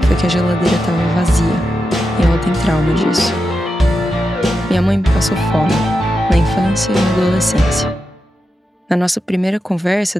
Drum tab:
CC |--------|--------|--------|x-------|
HH |o-o-o-o-|o-o-o-o-|o-o-o-o-|--------|
SD |--o---o-|--o---o-|--o---o-|--------|
BD |o---o--o|----o---|o---o---|o-------|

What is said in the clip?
foi que a geladeira estava vazia e ela tem trauma disso. Minha mãe me passou fome, na infância e na adolescência. Na nossa primeira conversa,